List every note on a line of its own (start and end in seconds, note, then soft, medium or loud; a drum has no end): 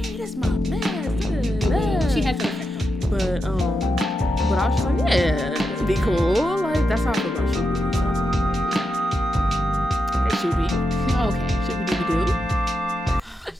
0.00 0.39 F3 medium
0.00 0.40 A3 medium
0.00 0.40 C4 medium
0.00 0.41 D4 medium
0.00 0.41 A4 medium
0.00 closed hi-hat medium
0.00 shaker medium
0.25 shaker soft
0.43 0.78 F1 loud
0.43 1.61 F3 medium
0.43 1.62 A3 medium
0.43 1.62 C4 medium
0.43 1.63 D4 medium
0.43 1.63 A4 medium
0.43 kick medium
0.43 closed hi-hat medium
0.43 shaker medium
0.65 closed hi-hat soft
0.65 shaker soft
0.82 finger snap medium
0.82 snare loud
0.82 closed hi-hat medium
0.82 shaker medium
1.03 1.21 A1 medium
1.03 shaker soft
1.21 1.58 G#1 medium
1.21 closed hi-hat medium
1.21 shaker medium
1.43 closed hi-hat soft
1.43 shaker soft
1.61 2.31 G1 loud
1.61 3.55 F3 medium
1.61 3.56 A#3 medium
1.61 3.56 C4 medium
1.61 3.57 D4 medium
1.61 kick loud
1.61 closed hi-hat medium
1.61 shaker medium
1.65 3.57 A4 medium
1.82 shaker soft
2.01 kick medium
2.01 closed hi-hat medium
2.22 closed hi-hat soft
2.22 shaker soft
2.40 finger snap medium
2.40 closed hi-hat medium
2.40 shaker medium
2.44 snare loud
2.61 shaker soft
2.80 2.90 F1 medium
2.80 kick medium
2.80 closed hi-hat medium
2.80 shaker soft
3.01 3.19 F1 medium
3.01 kick loud
3.01 closed hi-hat soft
3.01 shaker soft
3.19 3.39 F1 loud
3.19 closed hi-hat loud
3.19 shaker medium
3.41 3.58 G1 loud
3.41 shaker soft
3.59 4.78 F3 medium
3.59 4.77 A#3 medium
3.59 4.78 C4 medium
3.59 4.78 D4 medium
3.59 3.68 A#4 medium
3.59 3.80 F5 medium
3.59 kick medium
3.59 closed hi-hat medium
3.59 shaker soft
3.68 4.03 C5 medium
3.81 3.97 C2 medium
3.81 3.98 G5 medium
3.81 closed hi-hat soft
3.81 shaker soft
3.98 4.36 A5 medium
3.98 finger snap medium
3.98 snare loud
3.98 closed hi-hat medium
3.98 shaker medium
4.19 4.36 F1 medium
4.19 4.38 D5 medium
4.19 4.38 A#5 medium
4.19 kick loud
4.19 shaker soft
4.37 4.58 D2 loud
4.37 4.60 C5 medium
4.37 4.59 A5 medium
4.37 4.75 A#5 medium
4.37 open hi-hat soft
4.37 shaker medium
4.59 4.76 C#2 loud
4.59 4.98 A#4 medium
4.59 4.98 G5 medium
4.59 closed hi-hat soft
4.59 shaker soft
4.77 5.31 C2 loud
4.77 7.50 D#3 medium
4.77 6.33 A#3 medium
4.77 6.33 C4 medium
4.77 6.33 D4 medium
4.77 6.34 G4 medium
4.77 10.66 A#4 medium
4.77 7.51 C5 medium
4.77 7.51 D5 medium
4.77 7.51 C6 medium
4.77 kick loud
4.77 closed hi-hat medium
4.77 shaker medium
4.98 shaker soft
5.17 kick medium
5.17 closed hi-hat medium
5.38 5.47 G1 soft
5.38 closed hi-hat soft
5.38 shaker soft
5.56 5.67 G1 soft
5.56 finger snap medium
5.56 closed hi-hat medium
5.56 shaker medium
5.60 snare loud
5.78 6.14 G1 medium
5.78 shaker soft
5.96 kick medium
5.96 closed hi-hat medium
5.96 shaker soft
6.17 kick medium
6.17 closed hi-hat soft
6.17 shaker medium
6.35 closed hi-hat medium
6.35 shaker medium
6.57 shaker soft
6.75 7.10 A#1 medium
6.75 7.14 D4 medium
6.75 7.13 A#4 medium
6.75 kick medium
6.75 closed hi-hat medium
6.75 shaker soft
6.97 closed hi-hat soft
6.97 shaker soft
7.14 7.36 C4 medium
7.14 7.36 A4 medium
7.14 finger snap medium
7.14 snare loud
7.14 closed hi-hat medium
7.14 shaker medium
7.35 7.53 C2 medium
7.35 7.60 A#3 medium
7.35 7.55 G4 medium
7.35 shaker soft
7.53 7.89 F1 loud
7.53 10.66 F3 medium
7.53 7.61 A3 medium
7.53 10.66 C4 medium
7.53 10.67 D#4 medium
7.53 10.67 G4 medium
7.53 13.20 F5 medium
7.53 10.67 G5 medium
7.53 10.67 D#6 medium
7.53 closed hi-hat medium
7.53 shaker medium
7.61 10.69 A#3 medium
7.75 closed hi-hat soft
7.75 shaker soft
7.93 8.63 F1 loud
7.93 kick loud
7.93 closed hi-hat medium
7.93 shaker medium
8.15 shaker soft
8.33 kick medium
8.33 closed hi-hat medium
8.54 closed hi-hat soft
8.54 shaker medium
8.71 finger snap medium
8.71 closed hi-hat medium
8.71 shaker medium
8.76 snare loud
8.94 shaker medium
9.11 9.22 G1 soft
9.11 kick medium
9.11 closed hi-hat medium
9.11 shaker soft
9.33 9.85 G1 medium
9.33 kick loud
9.33 closed hi-hat soft
9.33 shaker medium
9.51 closed hi-hat loud
9.51 shaker medium
9.74 shaker soft
9.91 10.00 C2 medium
9.91 kick medium
9.91 closed hi-hat medium
9.91 shaker medium
10.12 10.29 C2 medium
10.12 closed hi-hat soft
10.12 shaker soft
10.30 finger snap medium
10.30 snare loud
10.30 closed hi-hat medium
10.30 shaker medium
10.51 10.68 F1 loud
10.51 kick medium
10.51 shaker soft
10.69 11.58 F1 loud
10.69 13.20 F3 medium
10.69 13.20 A3 medium
10.69 13.20 C4 medium
10.69 13.20 D4 medium
10.69 13.20 C5 medium
10.69 13.20 A5 medium
10.69 13.20 D6 medium
10.69 closed hi-hat medium
10.69 shaker medium
10.73 13.20 A4 medium
10.91 closed hi-hat soft
10.91 shaker medium
11.09 kick loud
11.09 closed hi-hat medium
11.09 shaker medium
11.31 shaker soft
11.49 kick medium
11.49 closed hi-hat medium
11.70 11.79 A1 soft
11.70 closed hi-hat soft
11.70 shaker soft
11.87 11.99 A1 medium
11.87 finger snap medium
11.87 closed hi-hat medium
11.87 shaker medium
11.92 snare loud
12.10 12.45 A1 medium
12.10 shaker medium
12.27 kick medium
12.27 closed hi-hat medium
12.27 shaker soft
12.49 kick medium
12.49 closed hi-hat soft
12.49 shaker medium
12.67 closed hi-hat medium
12.67 shaker medium
12.89 shaker medium
13.07 13.20 F1 loud
13.07 kick medium
13.07 closed hi-hat medium
13.07 shaker medium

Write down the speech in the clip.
that's my mess. You, it will. She has that effect on you. But um, but I was just like, yeah, this be Mhm. cool. Like that's how I feel about Schubert. So that's why I was like, hmm. Okay, Shuby. okay. Shooby dooby doo. I'm